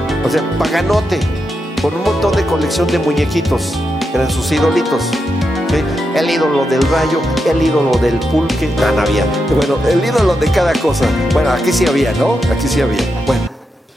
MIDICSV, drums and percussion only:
0, 0, Header, 1, 2, 480
1, 0, Start_track
1, 0, Tempo, 560748
1, 75, Time_signature, 4, 2, 24, 8
1, 11535, End_track
2, 0, Start_track
2, 0, Title_t, "Drums"
2, 77, Note_on_c, 9, 54, 43
2, 78, Note_on_c, 9, 42, 82
2, 163, Note_off_c, 9, 54, 0
2, 164, Note_off_c, 9, 42, 0
2, 201, Note_on_c, 9, 54, 47
2, 286, Note_off_c, 9, 54, 0
2, 320, Note_on_c, 9, 42, 65
2, 406, Note_off_c, 9, 42, 0
2, 443, Note_on_c, 9, 54, 32
2, 528, Note_off_c, 9, 54, 0
2, 554, Note_on_c, 9, 42, 87
2, 555, Note_on_c, 9, 38, 100
2, 562, Note_on_c, 9, 54, 80
2, 640, Note_off_c, 9, 38, 0
2, 640, Note_off_c, 9, 42, 0
2, 647, Note_off_c, 9, 54, 0
2, 677, Note_on_c, 9, 42, 48
2, 763, Note_off_c, 9, 42, 0
2, 798, Note_on_c, 9, 54, 50
2, 799, Note_on_c, 9, 42, 60
2, 800, Note_on_c, 9, 36, 96
2, 883, Note_off_c, 9, 54, 0
2, 884, Note_off_c, 9, 42, 0
2, 885, Note_off_c, 9, 36, 0
2, 1039, Note_on_c, 9, 36, 85
2, 1039, Note_on_c, 9, 42, 86
2, 1042, Note_on_c, 9, 54, 42
2, 1124, Note_off_c, 9, 42, 0
2, 1125, Note_off_c, 9, 36, 0
2, 1127, Note_off_c, 9, 54, 0
2, 1162, Note_on_c, 9, 54, 29
2, 1248, Note_off_c, 9, 54, 0
2, 1278, Note_on_c, 9, 54, 49
2, 1279, Note_on_c, 9, 42, 75
2, 1363, Note_off_c, 9, 54, 0
2, 1365, Note_off_c, 9, 42, 0
2, 1398, Note_on_c, 9, 54, 25
2, 1484, Note_off_c, 9, 54, 0
2, 1515, Note_on_c, 9, 54, 80
2, 1521, Note_on_c, 9, 38, 98
2, 1521, Note_on_c, 9, 42, 83
2, 1601, Note_off_c, 9, 54, 0
2, 1606, Note_off_c, 9, 38, 0
2, 1607, Note_off_c, 9, 42, 0
2, 1758, Note_on_c, 9, 46, 70
2, 1758, Note_on_c, 9, 54, 51
2, 1843, Note_off_c, 9, 54, 0
2, 1844, Note_off_c, 9, 46, 0
2, 1996, Note_on_c, 9, 54, 43
2, 1997, Note_on_c, 9, 36, 110
2, 1997, Note_on_c, 9, 42, 88
2, 2081, Note_off_c, 9, 54, 0
2, 2083, Note_off_c, 9, 36, 0
2, 2083, Note_off_c, 9, 42, 0
2, 2121, Note_on_c, 9, 54, 49
2, 2206, Note_off_c, 9, 54, 0
2, 2238, Note_on_c, 9, 42, 65
2, 2324, Note_off_c, 9, 42, 0
2, 2472, Note_on_c, 9, 42, 86
2, 2473, Note_on_c, 9, 38, 99
2, 2481, Note_on_c, 9, 54, 83
2, 2558, Note_off_c, 9, 38, 0
2, 2558, Note_off_c, 9, 42, 0
2, 2566, Note_off_c, 9, 54, 0
2, 2597, Note_on_c, 9, 42, 48
2, 2683, Note_off_c, 9, 42, 0
2, 2716, Note_on_c, 9, 54, 50
2, 2717, Note_on_c, 9, 36, 102
2, 2717, Note_on_c, 9, 42, 65
2, 2802, Note_off_c, 9, 42, 0
2, 2802, Note_off_c, 9, 54, 0
2, 2803, Note_off_c, 9, 36, 0
2, 2954, Note_on_c, 9, 42, 85
2, 2957, Note_on_c, 9, 36, 89
2, 2960, Note_on_c, 9, 54, 44
2, 3039, Note_off_c, 9, 42, 0
2, 3043, Note_off_c, 9, 36, 0
2, 3046, Note_off_c, 9, 54, 0
2, 3078, Note_on_c, 9, 54, 30
2, 3163, Note_off_c, 9, 54, 0
2, 3195, Note_on_c, 9, 42, 71
2, 3198, Note_on_c, 9, 54, 52
2, 3281, Note_off_c, 9, 42, 0
2, 3284, Note_off_c, 9, 54, 0
2, 3316, Note_on_c, 9, 54, 27
2, 3402, Note_off_c, 9, 54, 0
2, 3437, Note_on_c, 9, 38, 101
2, 3437, Note_on_c, 9, 42, 83
2, 3437, Note_on_c, 9, 54, 81
2, 3522, Note_off_c, 9, 38, 0
2, 3522, Note_off_c, 9, 42, 0
2, 3522, Note_off_c, 9, 54, 0
2, 3674, Note_on_c, 9, 46, 74
2, 3676, Note_on_c, 9, 36, 77
2, 3676, Note_on_c, 9, 54, 50
2, 3759, Note_off_c, 9, 46, 0
2, 3762, Note_off_c, 9, 36, 0
2, 3762, Note_off_c, 9, 54, 0
2, 3913, Note_on_c, 9, 42, 87
2, 3915, Note_on_c, 9, 54, 43
2, 3998, Note_off_c, 9, 42, 0
2, 4001, Note_off_c, 9, 54, 0
2, 4040, Note_on_c, 9, 54, 45
2, 4125, Note_off_c, 9, 54, 0
2, 4156, Note_on_c, 9, 42, 64
2, 4241, Note_off_c, 9, 42, 0
2, 4391, Note_on_c, 9, 42, 89
2, 4392, Note_on_c, 9, 38, 105
2, 4402, Note_on_c, 9, 54, 78
2, 4477, Note_off_c, 9, 38, 0
2, 4477, Note_off_c, 9, 42, 0
2, 4487, Note_off_c, 9, 54, 0
2, 4513, Note_on_c, 9, 42, 47
2, 4599, Note_off_c, 9, 42, 0
2, 4634, Note_on_c, 9, 42, 62
2, 4634, Note_on_c, 9, 54, 51
2, 4636, Note_on_c, 9, 36, 99
2, 4720, Note_off_c, 9, 42, 0
2, 4720, Note_off_c, 9, 54, 0
2, 4722, Note_off_c, 9, 36, 0
2, 4753, Note_on_c, 9, 54, 28
2, 4754, Note_on_c, 9, 42, 57
2, 4839, Note_off_c, 9, 54, 0
2, 4840, Note_off_c, 9, 42, 0
2, 4871, Note_on_c, 9, 42, 93
2, 4875, Note_on_c, 9, 36, 92
2, 4877, Note_on_c, 9, 54, 46
2, 4957, Note_off_c, 9, 42, 0
2, 4961, Note_off_c, 9, 36, 0
2, 4963, Note_off_c, 9, 54, 0
2, 4997, Note_on_c, 9, 54, 31
2, 5083, Note_off_c, 9, 54, 0
2, 5113, Note_on_c, 9, 54, 50
2, 5115, Note_on_c, 9, 42, 74
2, 5198, Note_off_c, 9, 54, 0
2, 5200, Note_off_c, 9, 42, 0
2, 5233, Note_on_c, 9, 54, 26
2, 5319, Note_off_c, 9, 54, 0
2, 5832, Note_on_c, 9, 54, 47
2, 5833, Note_on_c, 9, 36, 107
2, 5834, Note_on_c, 9, 42, 94
2, 5834, Note_on_c, 9, 49, 95
2, 5917, Note_off_c, 9, 54, 0
2, 5919, Note_off_c, 9, 36, 0
2, 5919, Note_off_c, 9, 49, 0
2, 5920, Note_off_c, 9, 42, 0
2, 5957, Note_on_c, 9, 54, 49
2, 6043, Note_off_c, 9, 54, 0
2, 6077, Note_on_c, 9, 42, 66
2, 6163, Note_off_c, 9, 42, 0
2, 6193, Note_on_c, 9, 42, 54
2, 6279, Note_off_c, 9, 42, 0
2, 6310, Note_on_c, 9, 42, 91
2, 6311, Note_on_c, 9, 38, 102
2, 6312, Note_on_c, 9, 54, 64
2, 6314, Note_off_c, 9, 54, 0
2, 6314, Note_on_c, 9, 54, 82
2, 6396, Note_off_c, 9, 42, 0
2, 6397, Note_off_c, 9, 38, 0
2, 6400, Note_off_c, 9, 54, 0
2, 6550, Note_on_c, 9, 54, 52
2, 6552, Note_on_c, 9, 42, 69
2, 6635, Note_off_c, 9, 54, 0
2, 6638, Note_off_c, 9, 42, 0
2, 6672, Note_on_c, 9, 54, 29
2, 6757, Note_off_c, 9, 54, 0
2, 6791, Note_on_c, 9, 42, 98
2, 6795, Note_on_c, 9, 36, 97
2, 6797, Note_on_c, 9, 54, 47
2, 6876, Note_off_c, 9, 42, 0
2, 6880, Note_off_c, 9, 36, 0
2, 6883, Note_off_c, 9, 54, 0
2, 6915, Note_on_c, 9, 54, 32
2, 7000, Note_off_c, 9, 54, 0
2, 7031, Note_on_c, 9, 54, 52
2, 7032, Note_on_c, 9, 42, 74
2, 7117, Note_off_c, 9, 54, 0
2, 7118, Note_off_c, 9, 42, 0
2, 7270, Note_on_c, 9, 54, 81
2, 7273, Note_off_c, 9, 54, 0
2, 7273, Note_on_c, 9, 54, 66
2, 7274, Note_on_c, 9, 38, 108
2, 7274, Note_on_c, 9, 42, 87
2, 7358, Note_off_c, 9, 54, 0
2, 7360, Note_off_c, 9, 38, 0
2, 7360, Note_off_c, 9, 42, 0
2, 7511, Note_on_c, 9, 54, 56
2, 7514, Note_on_c, 9, 46, 75
2, 7596, Note_off_c, 9, 54, 0
2, 7599, Note_off_c, 9, 46, 0
2, 7753, Note_on_c, 9, 54, 46
2, 7755, Note_on_c, 9, 42, 91
2, 7839, Note_off_c, 9, 54, 0
2, 7841, Note_off_c, 9, 42, 0
2, 7878, Note_on_c, 9, 54, 51
2, 7964, Note_off_c, 9, 54, 0
2, 7996, Note_on_c, 9, 42, 70
2, 8081, Note_off_c, 9, 42, 0
2, 8115, Note_on_c, 9, 42, 54
2, 8200, Note_off_c, 9, 42, 0
2, 8233, Note_on_c, 9, 42, 90
2, 8234, Note_on_c, 9, 38, 101
2, 8235, Note_on_c, 9, 54, 65
2, 8238, Note_off_c, 9, 54, 0
2, 8238, Note_on_c, 9, 54, 79
2, 8319, Note_off_c, 9, 38, 0
2, 8319, Note_off_c, 9, 42, 0
2, 8323, Note_off_c, 9, 54, 0
2, 8472, Note_on_c, 9, 54, 55
2, 8479, Note_on_c, 9, 42, 65
2, 8558, Note_off_c, 9, 54, 0
2, 8564, Note_off_c, 9, 42, 0
2, 8716, Note_on_c, 9, 42, 89
2, 8716, Note_on_c, 9, 54, 47
2, 8717, Note_on_c, 9, 36, 94
2, 8801, Note_off_c, 9, 42, 0
2, 8802, Note_off_c, 9, 54, 0
2, 8803, Note_off_c, 9, 36, 0
2, 8836, Note_on_c, 9, 54, 30
2, 8922, Note_off_c, 9, 54, 0
2, 8956, Note_on_c, 9, 54, 53
2, 8957, Note_on_c, 9, 42, 76
2, 8958, Note_on_c, 9, 36, 95
2, 9042, Note_off_c, 9, 54, 0
2, 9043, Note_off_c, 9, 36, 0
2, 9043, Note_off_c, 9, 42, 0
2, 9195, Note_on_c, 9, 54, 86
2, 9200, Note_off_c, 9, 54, 0
2, 9200, Note_on_c, 9, 54, 68
2, 9202, Note_on_c, 9, 38, 107
2, 9202, Note_on_c, 9, 42, 89
2, 9286, Note_off_c, 9, 54, 0
2, 9287, Note_off_c, 9, 38, 0
2, 9287, Note_off_c, 9, 42, 0
2, 9434, Note_on_c, 9, 54, 53
2, 9438, Note_on_c, 9, 36, 83
2, 9438, Note_on_c, 9, 46, 73
2, 9520, Note_off_c, 9, 54, 0
2, 9524, Note_off_c, 9, 36, 0
2, 9524, Note_off_c, 9, 46, 0
2, 9673, Note_on_c, 9, 54, 48
2, 9677, Note_on_c, 9, 36, 114
2, 9679, Note_on_c, 9, 42, 94
2, 9759, Note_off_c, 9, 54, 0
2, 9763, Note_off_c, 9, 36, 0
2, 9764, Note_off_c, 9, 42, 0
2, 9797, Note_on_c, 9, 54, 52
2, 9882, Note_off_c, 9, 54, 0
2, 9921, Note_on_c, 9, 42, 70
2, 10007, Note_off_c, 9, 42, 0
2, 10036, Note_on_c, 9, 54, 35
2, 10039, Note_on_c, 9, 42, 54
2, 10121, Note_off_c, 9, 54, 0
2, 10125, Note_off_c, 9, 42, 0
2, 10155, Note_on_c, 9, 54, 84
2, 10157, Note_on_c, 9, 38, 102
2, 10157, Note_on_c, 9, 42, 94
2, 10159, Note_off_c, 9, 54, 0
2, 10159, Note_on_c, 9, 54, 69
2, 10242, Note_off_c, 9, 42, 0
2, 10243, Note_off_c, 9, 38, 0
2, 10244, Note_off_c, 9, 54, 0
2, 10392, Note_on_c, 9, 54, 54
2, 10400, Note_on_c, 9, 42, 64
2, 10478, Note_off_c, 9, 54, 0
2, 10485, Note_off_c, 9, 42, 0
2, 10518, Note_on_c, 9, 54, 30
2, 10603, Note_off_c, 9, 54, 0
2, 10636, Note_on_c, 9, 42, 91
2, 10638, Note_on_c, 9, 36, 94
2, 10638, Note_on_c, 9, 54, 49
2, 10722, Note_off_c, 9, 42, 0
2, 10724, Note_off_c, 9, 36, 0
2, 10724, Note_off_c, 9, 54, 0
2, 10760, Note_on_c, 9, 54, 33
2, 10846, Note_off_c, 9, 54, 0
2, 10879, Note_on_c, 9, 42, 78
2, 10879, Note_on_c, 9, 54, 50
2, 10965, Note_off_c, 9, 42, 0
2, 10965, Note_off_c, 9, 54, 0
2, 11118, Note_on_c, 9, 54, 85
2, 11119, Note_on_c, 9, 38, 105
2, 11119, Note_on_c, 9, 42, 91
2, 11204, Note_off_c, 9, 38, 0
2, 11204, Note_off_c, 9, 42, 0
2, 11204, Note_off_c, 9, 54, 0
2, 11357, Note_on_c, 9, 54, 57
2, 11359, Note_on_c, 9, 46, 76
2, 11443, Note_off_c, 9, 54, 0
2, 11445, Note_off_c, 9, 46, 0
2, 11535, End_track
0, 0, End_of_file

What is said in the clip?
O sea, paganote, con un montón de colección de muñequitos, que eran sus idolitos. ¿Sí? El ídolo del rayo, el ídolo del pulque, no, no había. Bueno, el ídolo de cada cosa. Bueno, aquí sí había, ¿no? Aquí sí había. Bueno.